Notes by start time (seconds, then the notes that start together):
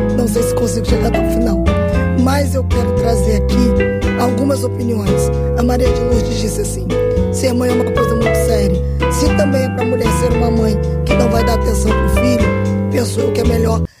Already playing: G#1 G#2 F#3 G#3 B3 E4 G#4
0.09 closed hi-hat
0.35 F#3 B3 E4, closed hi-hat
0.61 closed hi-hat
0.87 A#1 A#2 G#3 C4 D4, kick, cross-stick, closed hi-hat
1.14 E4 E5, closed hi-hat
1.41 closed hi-hat
1.66 F2 G#3 C4 D4 D5, kick, cross-stick, closed hi-hat
1.91 F2 F3 C5, kick, closed hi-hat
1.96 C4
2.18 closed hi-hat
2.44 closed hi-hat
2.71 G3 B3 E4, kick, cross-stick, closed hi-hat
2.96 C2 C3, kick, closed hi-hat
3.22 closed hi-hat
3.49 G3 B3 E4, cross-stick, closed hi-hat
3.76 G2, kick, closed hi-hat
3.80 G4
4.01 G2 G3 B3 E4, kick, cross-stick, closed hi-hat
4.07 B4
4.28 closed hi-hat
4.54 closed hi-hat
4.80 closed hi-hat
5.06 C#2 C#3 B3 F4 G#4, kick, cross-stick, closed hi-hat
5.33 closed hi-hat
5.59 closed hi-hat
5.85 G#1 B3 F4 G#4, kick, cross-stick, closed hi-hat
6.11 G#1 G#2, kick, closed hi-hat
6.38 closed hi-hat
6.64 closed hi-hat
6.90 B3 E4 A4, cross-stick, closed hi-hat
7.16 F#2 F#3, kick, closed hi-hat
7.43 closed hi-hat
7.69 B3 E4 A4, cross-stick, closed hi-hat
7.95 C#2 C#5, kick, closed hi-hat
8.21 C#2 C#3 B3 E4 A4, kick, cross-stick, closed hi-hat
8.26 E5
8.47 closed hi-hat
8.74 closed hi-hat
9.00 F3 B3 E4 B4, closed hi-hat
9.25 G2, kick, cross-stick, closed hi-hat
9.30 G4
9.52 closed hi-hat
9.78 A4, closed hi-hat
10.04 D2 F3 B3 E4 B4, kick, cross-stick, closed hi-hat
10.30 D2 D3, kick, closed hi-hat
10.34 A4
10.56 closed hi-hat
10.83 closed hi-hat
11.09 G3 A3 E4 D5, kick, cross-stick, closed hi-hat
11.34 C2 C3, kick, closed hi-hat
11.39 B4
11.61 closed hi-hat
11.87 G3 A3 E4, cross-stick, closed hi-hat
11.91 C5
12.13 G2 D5, kick, closed hi-hat
12.39 G2 G3 A3 E4 C5, kick, cross-stick, closed hi-hat
12.65 closed hi-hat
12.91 closed hi-hat
13.18 D4 G#4 C#5, closed hi-hat
13.44 E2 E3, kick, cross-stick, closed hi-hat
13.71 closed hi-hat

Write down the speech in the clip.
Não sei se consigo chegar até o final. Mas eu quero trazer aqui algumas opiniões. A Maria de Lourdes disse assim: ser mãe é uma coisa muito séria. Se também é para a mulher ser uma mãe que não vai dar atenção para o filho, penso eu que é melhor